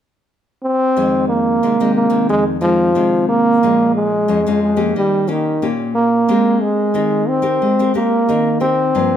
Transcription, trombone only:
0.63 C4
1.29 A#3
1.95 A#3
2.30 G#3
2.61 F3
3.28 A#3
3.95 G#3
4.62 G#3
4.97 G3
5.29 D#3
5.95 A#3
6.62 G#3
7.28 C4
7.95 A#3
8.61 C4

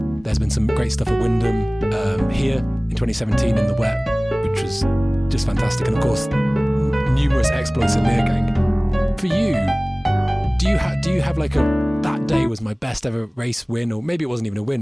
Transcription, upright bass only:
Already playing: D2
0.17 muted upright bass stroke
0.31 C#2
1.07 A1
1.81 G#1
2.18 A1
3.17 muted upright bass stroke
3.31 B1
4.06 A1
4.44 G1
4.81 F#1
5.56 B1
6.17 muted upright bass stroke
6.31 C#2
7.06 B1
7.43 D#2
7.81 F1
8.55 E1
9.17 muted upright bass stroke
9.31 F#1
10.06 G1
10.44 B1
10.81 C#2
11.56 D2
12.31 C#2

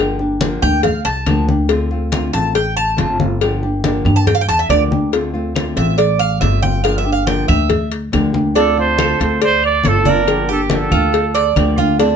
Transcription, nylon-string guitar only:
Already playing: D3
0.00 F3 A#3 D4 G4
0.19 A#3 D4 G4
0.40 D3 F3 A#3 D4 G4
0.62 A#3 D4 G4
0.84 muted nylon-string guitar stroke
1.27 D3 F3 A#3 D4 G4
1.48 A#3 D4 G4
1.69 D3 A3 C4 F4
1.91 A3 C4 F4
2.12 D3 A3 C4 F4
2.33 A3 C4 F4
2.55 muted nylon-string guitar stroke
2.97 D3 A3 C4 F4
3.19 A3 C4 F4
3.41 D3 F3 A#3 D4 G4
3.62 A#3 D4 G4
3.84 D3 F3 A#3 D4 G4
4.05 A#3 D4 G4
4.28 muted nylon-string guitar stroke
4.69 D3 F3 A#3 D4 G4
4.91 A#3 D4 G4
5.12 D3 A3 C4 F4
5.34 A3 C4 F4
5.55 D3 A3 C4 F4
5.76 A3 C4 F4
5.98 muted nylon-string guitar stroke
6.40 D3 A3 C4 F4
6.62 A3 C4 F4
6.83 D3 F3 A#3 D4 G4
7.05 A#3 D4 G4
7.27 D3 F3 A#3 D4 G4
7.48 A#3 D4 G4
7.69 muted nylon-string guitar stroke
8.12 D3 F3 A#3 D4 G4
8.33 A#3 D4 G4
8.55 D3 A3 C4 F4
8.78 A3 C4 F4
8.98 D3 A3 C4 F4
9.20 A3 C4 F4
9.42 muted nylon-string guitar stroke
9.85 D3 A3 C4 F4
10.07 A3 C4 F4
10.27 D3 F3 A#3 D4 G4
10.50 A#3 D4 G4
10.70 D3 F3 A#3 D4 G4
10.92 A#3 D4 G4
11.13 muted nylon-string guitar stroke
11.56 D3 F3 A#3 D4 G4
11.78 A#3 D4 G4
11.99 D3 A3 C4 F4

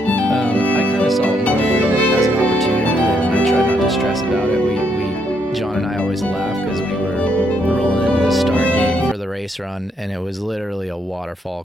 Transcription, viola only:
0.06 B3
1.47 C4
2.85 B3
3.79 E4
4.27 F#4
6.22 B4
6.68 G4
7.15 A4
7.61 G4
8.07 B4
8.54 C5
9.00 G4

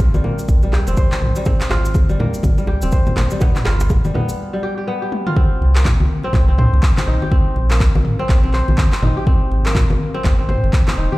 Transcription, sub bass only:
0.14 A#1
0.49 A#1
0.88 F1
1.22 A#1
1.70 G#1
2.09 G#1
2.44 G#1
2.83 D#1
3.17 G#1
3.66 G1
4.05 G1
5.61 C2
6.00 C2
6.34 C2
6.73 C2
7.07 A#1
7.56 A#1
7.95 A#1
8.29 A#1
8.68 A#1
9.02 G#1
9.51 G#1
9.90 G#1
10.24 G#1
10.63 G#1
10.97 D#1

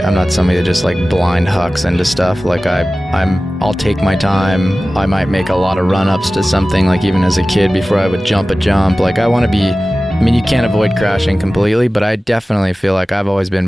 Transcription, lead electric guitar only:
Already playing: D#5
0.15 C#5
0.34 G#4
0.50 B4
2.58 D5
2.75 E5
2.94 F#5
3.98 E5
4.16 D5
4.33 B4
5.40 B5
5.90 D6
6.09 B5
6.26 A5
6.45 D6
6.62 B5
6.80 A5
6.96 F#5
7.14 B5
7.33 A5
7.52 F#5
7.69 D5
7.85 B4
8.90 F#5
9.60 E5
10.12 F#5
10.45 E5
10.82 E5
11.00 A#4

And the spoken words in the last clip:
I'm not somebody that just like blind hucks into stuff. Like I, I'm, I'll take my time. I might make a lot of run ups to something. Like even as a kid, before I would jump a jump. Like I want to be. I mean, you can't avoid crashing completely, but I definitely feel like I've always been